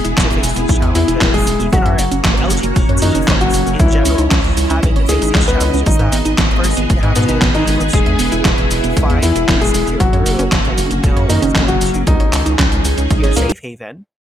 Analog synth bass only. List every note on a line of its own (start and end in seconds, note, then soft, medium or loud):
0.05 0.14 E1 medium
0.17 0.27 E1 loud
0.31 0.40 E1 medium
0.43 0.53 E1 loud
0.56 0.66 E1 medium
0.69 0.79 B1 loud
0.82 0.92 E2 medium
0.95 1.04 E2 loud
1.08 1.17 E1 medium
1.21 1.30 E1 loud
1.34 1.43 E1 medium
1.47 1.56 E1 loud
1.60 1.69 E1 medium
1.73 1.82 F#1 loud
1.86 1.95 F#2 medium
1.99 2.08 F#1 medium
2.11 2.21 F#1 medium
2.24 2.34 F#1 loud
2.37 2.47 F#1 medium
2.50 2.60 F#1 loud
2.63 2.73 F#1 medium
2.76 2.86 E1 medium
2.89 2.98 F#2 medium
3.02 3.11 F#2 medium
3.15 3.24 F#1 medium
3.28 3.37 F#1 loud
3.41 3.50 F#1 medium
3.54 3.63 F#1 loud
3.67 3.76 F#1 medium
3.80 3.89 C#2 loud
3.92 4.02 G#1 medium
4.05 4.15 C#2 medium
4.18 4.28 C#2 medium
4.31 4.41 C#2 loud
4.44 4.54 C#2 medium
4.57 4.67 C#2 loud
4.70 4.80 C#2 medium
4.83 4.92 B1 loud
4.96 5.05 G#1 medium
5.09 5.18 C#2 medium
5.22 5.31 G#1 medium
5.35 5.44 C#2 loud
5.48 5.57 C#2 medium
5.61 5.70 C#2 loud
5.74 5.83 C#2 medium
5.87 5.96 G#1 loud
5.99 6.09 G#2 medium
6.12 6.22 G#1 medium
6.25 6.35 G#1 medium
6.38 6.48 G#1 loud
6.51 6.61 G#1 medium
6.64 6.74 G#1 loud
6.77 6.87 G#1 medium
6.90 6.99 F#1 loud
7.03 7.12 G#2 medium
7.16 7.25 G#2 medium
7.29 7.38 G#1 medium
7.42 7.51 G#1 loud
7.55 7.64 G#1 medium
7.68 7.77 G#1 loud
7.81 7.90 G#1 medium
7.93 8.03 E1 loud
8.07 8.16 E2 medium
8.20 8.29 E1 medium
8.33 8.42 E1 medium
8.45 8.54 E1 loud
8.58 8.68 E1 medium
8.71 8.80 E1 medium
8.84 8.93 E1 medium
8.97 9.06 B1 medium
9.10 9.19 E2 medium
9.23 9.32 E2 loud
9.36 9.45 E1 medium
9.48 9.58 E1 loud
9.61 9.71 E1 medium
9.74 9.84 E1 loud
9.87 9.97 E1 medium
10.00 10.10 F#1 loud
10.13 10.23 F#2 medium
10.26 10.36 F#1 medium
10.39 10.48 F#1 medium
10.52 10.61 F#1 loud
10.65 10.74 F#1 medium
10.78 10.87 F#1 loud
10.91 11.00 F#1 medium
11.04 11.13 E1 loud
11.17 11.26 F#2 medium
11.30 11.39 F#2 medium
11.43 11.52 F#1 medium
11.55 11.65 F#1 loud
11.69 11.78 F#1 medium
11.82 11.91 F#1 loud
11.94 12.04 F#1 medium
12.07 12.17 C#2 loud
12.20 12.30 G#1 medium
12.33 12.43 C#2 loud
12.46 12.56 C#2 medium
12.59 12.68 C#2 loud
12.72 12.81 C#2 medium
12.85 12.94 C#2 loud
12.98 13.07 C#2 medium
13.11 13.20 B1 loud
13.24 13.33 G#1 medium
13.37 13.46 C#2 medium